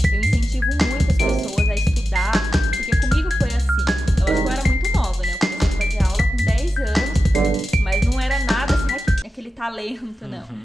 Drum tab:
HH |x---x-x-x-x---x-x-x-x-x-x-x-xxxx|x---x-x-x-x-o-x-x-x-x-x-x-x-x-x-|x---x-x-x-x---x-x-x-x-x-x-x-xxxx|x---x-x-x-x-o-x-x-x-x-x-x-x-xxxx|
CP |----------------x---------------|----------------x---x-----------|----------------x---------------|----------------x---x-----------|
SD |----------------o---------------|----------------o---o-----------|----------------o---------------|----------------o---o-----------|
BD |o-----o-------------o-o---------|o-----o-------------o-------o---|o-----o-------------o-o---------|o-----o-------------o-------o---|

HH |x---x-x-x-x---x-x-x-x-x-x-x-xxxx|x---x-x-x-x-o-x-x-x-x-x-x-x-x-x-|
CP |----------------x---------------|----------------x---x-----------|
SD |----------------o---------------|----------------o---o-----------|
BD |o-----o-------------o-o---------|o-----o-------------o-------o---|